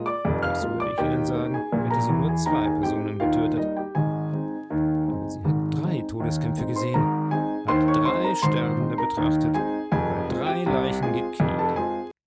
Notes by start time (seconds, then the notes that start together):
0.06 D5 D6
0.25 F1 F2
0.42 F5 F6
0.61 G#3 A#3 F4
0.80 D5 D6
0.98 D#2 D#3 G4 D#5 G5
1.35 A#3 C#4 D#4
1.54 G#4 G#5
1.72 A#1 A#2
1.90 A#4 A#5
2.09 E2 E3
2.29 G#4 G#5
2.46 D#2 D#3 A#4 A#5
2.65 G#4 G#5
2.83 G#3 C4 D#4 G4 G5
3.20 D#2 D#3 F4 F5
3.57 G3 A#3 D#4 D#5
3.77 G4 G5
3.95 G#1 G#2 G#4 D#5 G#5
4.33 G#3 C4 D#4
4.70 D#2 D#3
5.07 G#3 C4 D#4
5.45 G#1 G#2
5.83 G#3 C4 D#4
6.20 D#2 D#3
6.58 G#3 C4 D#4
6.76 C5 C6
6.94 G#1 G#2 A#4 A#5
7.31 G#3 C4 D#4 G#4 G#5
7.68 D#2 D#3 C5 C6
7.88 C#5 C#6
8.05 G#3 C4 D#4 C5 C6
8.24 A#4 A#5
8.42 G#1 G#2 C5 C6
8.80 G#3 C4 D#4
8.98 A#4 A#5
9.17 D#2 D#3
9.54 G#3 C4 D#4 G#4 G#5
9.92 F1 F2 G#4 G#5
10.29 G#3 C4 F4
10.47 G4 G5
10.66 C2 C3
11.02 G#3 C4 F4 G#4 G#5
11.40 F1 F2
11.59 A4 A5
11.76 G#3 C4 F4 G#4 G#5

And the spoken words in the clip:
Das würde ich Ihnen sagen, hätte sie nur zwei Personen getötet. Aber sie hat drei Todeskämpfe gesehen, hat drei Sterbende betrachtet, bei drei Leichen gekniet.